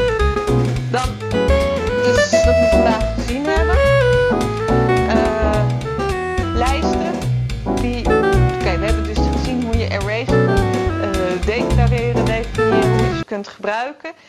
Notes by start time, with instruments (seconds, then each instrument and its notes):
Already playing: upright bass A1, alto saxophone B4
0.08 alto saxophone A4, ride
0.19 upright bass C#2, alto saxophone G#4, kick, ride
0.36 alto saxophone G#4, snare
0.47 upright bass B1, grand piano G#3 B3 C#4 F4 G#4, kick, hi-hat pedal, ride
0.58 snare
0.65 snare, ride
0.75 upright bass B2, kick, ride
1.03 upright bass G#2, kick, hi-hat pedal, ride
1.20 alto saxophone A4, ride
1.31 upright bass F#2, grand piano F#3 A3 C#4 E4 G#4, alto saxophone B4, kick, ride
1.48 alto saxophone C#5, kick, crash
1.59 upright bass E2, hi-hat pedal
1.76 alto saxophone A4, snare, ride
1.87 upright bass G#2, alto saxophone B4, kick, ride
1.97 snare
2.04 snare, ride
2.15 upright bass F#2, alto saxophone D5, kick, hi-hat pedal, ride
2.32 alto saxophone E5, snare, ride
2.43 upright bass E2, kick, ride
2.61 snare
2.71 upright bass D2, grand piano G3 B3 D4 E4 F#4, kick, hi-hat pedal, ride
2.89 snare
3.00 upright bass A1, kick, ride
3.18 snare
3.28 upright bass E2, kick, hi-hat pedal, ride
3.45 alto saxophone G4, ride
3.56 upright bass D2, alto saxophone A4, kick, ride
3.73 alto saxophone C#5, kick, crash
3.84 upright bass B1, hi-hat pedal
4.01 alto saxophone B4, ride
4.12 upright bass F#1, kick, ride
4.30 grand piano A3 B3 D4 E4 F#4, alto saxophone G#4
4.41 upright bass A1, kick, hi-hat pedal, ride
4.57 alto saxophone A4, ride
4.68 upright bass B1, grand piano A3 B3 C#4 D4 F#4, kick, ride
4.89 alto saxophone F#4
4.97 upright bass D2, kick, hi-hat pedal, ride
5.08 alto saxophone F#4
5.13 grand piano G#3 B3 D4 E4 F#4, snare
5.19 alto saxophone G#4
5.25 upright bass E2, kick, ride
5.42 grand piano G#3 B3 D4 E4 G#4, kick
5.53 upright bass B1, kick, hi-hat pedal, ride
5.70 ride
5.81 upright bass C#2, kick, ride
5.85 alto saxophone A4
5.98 alto saxophone G4, snare
6.09 upright bass E2, alto saxophone F#4, kick, hi-hat pedal, ride
6.37 upright bass F#2, kick, snare, ride
6.43 alto saxophone E4
6.54 kick
6.66 upright bass D2, hi-hat pedal, ride
6.82 grand piano G3 B3 D4 E4 F#4, ride
6.93 upright bass E2, kick, ride
7.04 snare
7.13 snare
7.21 upright bass B1, kick, hi-hat pedal, ride
7.49 upright bass A1, kick, ride
7.66 grand piano G3 B3 C#4 E4 F#4
7.77 upright bass G1, kick, hi-hat pedal, ride
7.93 ride
8.05 upright bass D2, grand piano E3 A3 C#4 D4 F#4, kick, ride
8.10 alto saxophone A4
8.23 alto saxophone G4
8.32 upright bass B1, kick, hi-hat pedal, ride
8.37 alto saxophone F#4
8.49 ride
8.60 upright bass C#2, kick, snare, ride
8.67 alto saxophone E4
8.77 kick
8.88 upright bass D2, kick, hi-hat pedal, ride
9.05 ride
9.16 upright bass C#2, grand piano E3 B3 C#4 D#4 G#4, kick, ride
9.26 snare
9.33 snare, ride
9.44 upright bass E2, kick, hi-hat pedal, ride
9.62 ride
9.73 upright bass F#2, kick, ride
10.01 upright bass A#2, kick, hi-hat pedal, ride
10.28 upright bass B2, grand piano F#3 B3 C#4 D4 A4, kick, ride
10.32 alto saxophone A4
10.48 alto saxophone G4
10.57 upright bass G#2, kick, hi-hat pedal, ride
10.62 alto saxophone F#4
10.73 snare, ride
10.86 upright bass F#2, kick
10.90 alto saxophone E4
11.13 upright bass E2, kick, hi-hat pedal, ride
11.31 snare, ride
11.42 upright bass D2, kick, ride
11.58 grand piano F3 C4 D4 E4 A4, snare
11.70 upright bass C2, kick, hi-hat pedal, ride
11.87 ride
11.98 upright bass B1, kick, ride
12.14 grand piano G3 B3 D4 F4 A4, snare
12.26 upright bass G1, kick, hi-hat pedal, ride
12.43 ride
12.54 upright bass A1, alto saxophone A4, kick, ride
12.71 grand piano F#3 B3 C#4 E4 A4, alto saxophone G4
12.82 upright bass B1, alto saxophone F#4, kick, hi-hat pedal, ride
12.93 snare
12.99 snare, ride
13.10 upright bass C#2, alto saxophone E4, kick